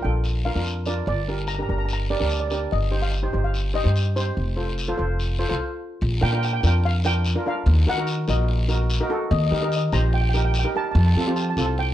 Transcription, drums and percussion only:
0.24 short guiro medium
0.24 long guiro medium
0.65 short guiro medium
0.86 short guiro medium
1.06 long guiro medium
1.47 short guiro medium
1.89 short guiro medium
1.89 long guiro medium
2.30 short guiro medium
2.50 short guiro medium
2.71 long guiro medium
3.13 short guiro medium
3.54 short guiro medium
3.54 long guiro medium
3.96 short guiro medium
4.16 short guiro medium
4.37 long guiro medium
4.78 short guiro medium
5.19 short guiro medium
5.19 long guiro medium
6.01 long guiro medium
6.43 short guiro medium
6.63 short guiro medium
6.84 long guiro medium
7.04 short guiro medium
7.25 short guiro medium
7.66 long guiro medium
8.07 short guiro medium
8.28 short guiro medium
8.49 long guiro medium
8.69 short guiro medium
8.90 short guiro medium
9.31 long guiro medium
9.72 short guiro medium
9.93 short guiro medium
10.13 long guiro medium
10.34 short guiro medium
10.54 short guiro medium
10.95 long guiro medium
11.36 short guiro medium
11.57 short guiro medium
11.78 long guiro medium

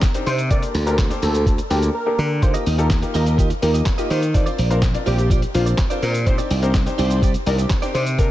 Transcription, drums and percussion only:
0.02 kick loud
0.02 snare loud
0.02 clap loud
0.02 closed hi-hat medium
0.02 shaker medium
0.14 closed hi-hat medium
0.14 shaker medium
0.27 open hi-hat medium
0.27 shaker soft
0.38 closed hi-hat medium
0.38 shaker medium
0.50 kick loud
0.50 closed hi-hat medium
0.50 shaker medium
0.63 closed hi-hat medium
0.63 shaker medium
0.75 open hi-hat medium
0.75 shaker soft
0.87 closed hi-hat medium
0.87 shaker medium
0.98 kick loud
0.98 snare loud
0.98 clap loud
0.98 closed hi-hat medium
0.98 shaker medium
1.10 closed hi-hat medium
1.10 shaker medium
1.22 open hi-hat medium
1.22 shaker medium
1.34 closed hi-hat medium
1.34 shaker medium
1.46 kick loud
1.46 closed hi-hat medium
1.46 shaker medium
1.58 closed hi-hat medium
1.58 shaker medium
1.70 open hi-hat medium
1.70 shaker medium
1.82 closed hi-hat medium
1.82 shaker medium
2.42 kick loud
2.42 closed hi-hat medium
2.42 shaker medium
2.54 closed hi-hat medium
2.54 shaker medium
2.66 open hi-hat medium
2.66 shaker soft
2.79 closed hi-hat medium
2.79 shaker medium
2.90 kick loud
2.90 snare loud
2.90 clap loud
2.90 closed hi-hat medium
2.90 shaker medium
3.02 closed hi-hat medium
3.02 shaker medium
3.14 open hi-hat medium
3.14 shaker medium
3.26 closed hi-hat medium
3.26 shaker medium
3.38 kick loud
3.38 closed hi-hat medium
3.38 shaker medium
3.50 closed hi-hat medium
3.50 shaker soft
3.62 open hi-hat medium
3.62 shaker medium
3.74 closed hi-hat medium
3.74 shaker medium
3.85 kick loud
3.85 snare loud
3.85 clap loud
3.85 closed hi-hat medium
3.85 shaker medium
3.98 closed hi-hat medium
3.98 shaker medium
4.10 open hi-hat medium
4.10 shaker medium
4.22 closed hi-hat medium
4.22 shaker medium
4.34 kick loud
4.34 closed hi-hat medium
4.34 shaker medium
4.46 closed hi-hat medium
4.46 shaker medium
4.58 open hi-hat medium
4.58 shaker soft
4.71 closed hi-hat medium
4.71 shaker medium
4.82 kick loud
4.82 snare loud
4.82 clap loud
4.82 closed hi-hat medium
4.82 shaker medium
4.94 closed hi-hat medium
4.94 shaker medium
5.06 open hi-hat medium
5.06 shaker medium
5.18 closed hi-hat medium
5.18 shaker medium
5.30 kick loud
5.30 closed hi-hat medium
5.30 shaker medium
5.42 closed hi-hat soft
5.42 shaker medium
5.54 open hi-hat medium
5.54 shaker medium
5.67 closed hi-hat medium
5.67 shaker medium
5.77 kick loud
5.77 snare loud
5.77 clap loud
5.77 closed hi-hat medium
5.77 shaker medium
5.90 closed hi-hat medium
5.90 shaker medium
6.03 open hi-hat medium
6.03 shaker medium
6.14 closed hi-hat medium
6.14 shaker medium
6.26 kick loud
6.26 closed hi-hat medium
6.26 shaker medium
6.38 closed hi-hat medium
6.38 shaker medium
6.51 open hi-hat medium
6.51 shaker medium
6.63 closed hi-hat medium
6.63 shaker medium
6.74 kick loud
6.74 snare loud
6.74 clap loud
6.74 closed hi-hat medium
6.74 shaker medium
6.87 closed hi-hat medium
6.87 shaker medium
6.98 open hi-hat medium
6.98 shaker medium
7.11 closed hi-hat medium
7.11 shaker medium
7.22 kick loud
7.22 closed hi-hat medium
7.22 shaker medium
7.34 closed hi-hat medium
7.34 shaker medium
7.46 open hi-hat medium
7.46 shaker medium
7.59 closed hi-hat medium
7.59 shaker medium
7.70 kick loud
7.70 snare loud
7.70 clap loud
7.70 closed hi-hat medium
7.70 shaker medium
7.82 closed hi-hat medium
7.82 shaker medium
7.95 open hi-hat medium
7.95 shaker medium
8.06 closed hi-hat medium
8.06 shaker medium
8.19 kick loud
8.19 closed hi-hat medium
8.19 shaker medium

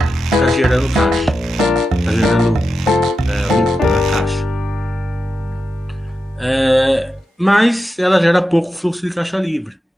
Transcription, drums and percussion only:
0.00 bombo low medium
0.00 bombo rim medium
0.00 high conga soft
0.00 high timbale medium
0.00 long guiro medium
0.32 bombo rim medium
0.32 high conga medium
0.32 high timbale medium
0.32 short guiro medium
0.48 bombo rim medium
0.48 high timbale medium
0.48 short guiro medium
0.64 bombo low medium
0.64 bombo rim medium
0.64 high conga soft
0.64 high timbale medium
0.64 long guiro medium
0.95 bombo low medium
0.95 bombo rim medium
0.95 high conga medium
0.95 high timbale medium
0.95 short guiro medium
1.12 bombo rim medium
1.12 high timbale medium
1.12 short guiro medium
1.28 bombo low medium
1.28 bombo rim medium
1.28 long guiro medium
1.59 bombo rim medium
1.59 high conga medium
1.59 short guiro medium
1.76 bombo rim medium
1.76 short guiro medium
1.91 bombo low medium
1.91 bombo rim medium
1.91 high conga soft
1.91 long guiro medium
2.23 bombo rim medium
2.23 high conga medium
2.23 short guiro medium
2.39 bombo rim medium
2.39 short guiro medium
2.55 bombo low medium
2.55 bombo rim medium
2.55 high conga soft
2.55 long guiro medium
2.87 bombo rim medium
2.87 high conga medium
2.87 short guiro medium
3.02 bombo rim medium
3.02 short guiro medium
3.18 bombo low medium
3.18 bombo rim medium
3.18 high conga soft
3.18 long guiro medium
3.50 bombo rim medium
3.50 high conga medium
3.50 short guiro medium
3.66 bombo rim medium
3.66 short guiro medium
3.82 bombo low medium
3.82 low conga loud
3.82 long guiro medium

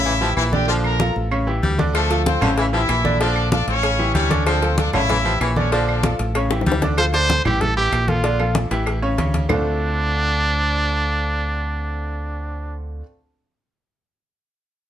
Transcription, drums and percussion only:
0.06 high conga soft
0.21 high conga soft
0.37 high conga soft
0.37 claves medium
0.53 high conga medium
0.69 high conga soft
0.84 high conga soft
0.84 claves medium
1.00 high conga loud
1.16 high conga soft
1.32 high conga soft
1.32 claves medium
1.48 high conga soft
1.63 high conga medium
1.79 high conga loud
1.95 cowbell loud
1.95 high conga soft
1.95 claves medium
2.11 cowbell medium
2.11 high conga soft
2.26 cowbell medium
2.26 high conga loud
2.42 high conga soft
2.42 low conga medium
2.42 claves medium
2.58 cowbell medium
2.58 high conga soft
2.73 high conga soft
2.89 cowbell medium
2.89 high conga soft
2.89 claves medium
3.05 high conga medium
3.20 cowbell loud
3.20 high conga soft
3.36 high conga soft
3.36 claves medium
3.52 cowbell medium
3.52 high conga loud
3.68 cowbell medium
3.68 high conga soft
3.83 cowbell medium
3.83 high conga soft
3.83 claves medium
3.99 high conga soft
4.15 cowbell medium
4.15 high conga medium
4.31 cowbell medium
4.31 high conga loud
4.46 cowbell loud
4.46 high conga soft
4.46 claves medium
4.62 cowbell medium
4.62 high conga soft
4.78 cowbell medium
4.78 high conga loud
4.93 high conga soft
4.93 low conga medium
4.93 claves medium
5.09 cowbell loud
5.09 high conga soft
5.09 low conga medium
5.25 high conga soft
5.41 cowbell medium
5.41 high conga soft
5.41 claves medium
5.56 high conga medium
5.72 cowbell loud
5.72 high conga soft
5.88 high conga soft
5.88 claves medium
6.03 cowbell medium
6.03 high conga loud
6.19 cowbell medium
6.19 high conga soft
6.35 cowbell loud
6.35 high conga soft
6.35 claves medium
6.51 high bongo loud
6.51 high conga soft
6.61 low bongo medium
6.66 cowbell medium
6.66 high conga medium
6.72 low bongo loud
6.82 cowbell medium
6.82 low bongo medium
6.82 high conga medium
6.97 cowbell loud
6.97 high conga soft
6.97 claves medium
7.14 cowbell medium
7.14 high conga soft
7.29 cowbell medium
7.29 high conga loud
7.45 high conga soft
7.45 low conga medium
7.45 claves medium
7.61 cowbell medium
7.61 high conga soft
7.61 low conga medium
7.77 high conga soft
7.92 cowbell medium
7.92 high conga soft
7.92 claves medium
8.08 high conga medium
8.24 cowbell loud
8.24 high conga soft
8.39 high conga soft
8.39 claves medium
8.55 cowbell medium
8.55 high conga loud
8.71 cowbell medium
8.71 high conga soft
8.86 cowbell medium
8.86 high conga soft
8.86 claves medium
9.03 high conga soft
9.18 cowbell medium
9.18 high conga medium
9.34 cowbell medium
9.34 high conga medium
9.49 low bongo loud
9.49 low conga loud
9.49 claves loud

